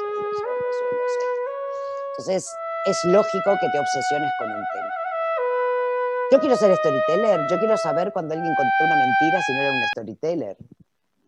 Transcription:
trumpet
Already playing: G#4
0.46 B4
1.47 C#5
2.48 E5
3.46 F#5
4.41 E5
4.48 F#5
4.54 E5
4.61 F#5
4.70 E5
4.75 F#5
4.82 E5
4.89 F#5
4.96 E5
5.05 F#5
5.12 E5
5.38 B4
6.34 D#5
7.34 E5
8.35 G5
9.36 G#5

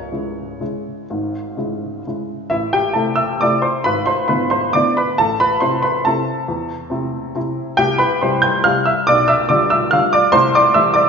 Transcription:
upright piano
Already playing: C#1 C#2 C#5
0.12 C#3 G#3 E4
0.60 C#3 G#3 E4
1.10 G#1 G#2
1.57 C#3 G#3 E4
2.07 C#3 G#3 E4
2.50 A1 E4 E5
2.73 G4 G5
2.93 C3 A3 E4 A4 A5
3.16 E5 E6
3.41 C3 A3 E4 D5 D6
3.62 C5 C6
3.84 G#1 B4 B5
4.06 C5 C6
4.28 D3 B3 E4 B4 B5
4.50 C5 C6
4.73 D3 B3 E4 D5 D6
4.97 B4 B5
5.18 A1 A4 A5
5.40 B4 B5
5.60 C3 C4 E4 C5 C6
5.83 B4 B5
6.05 C3 C4 E4 A4 A5
6.48 E2
6.90 C3 C4 E4
7.35 C3 C4 E4
7.77 C2 G4 G5
7.98 B4 B5
8.21 C3 G3 E4 C5 C6
8.42 G5 G6
8.64 C3 G3 E4 F5 F6
8.86 E5 E6
9.07 B1 D5 D6
9.28 E5 E6
9.49 D3 G3 F4 D5 D6
9.70 E5 E6
9.91 D3 G3 F4 F5 F6
10.13 D5 D6
10.32 C2 C5 C6
10.55 D5 D6
10.74 E3 G3 E4 E5 E6
10.94 D5 D6

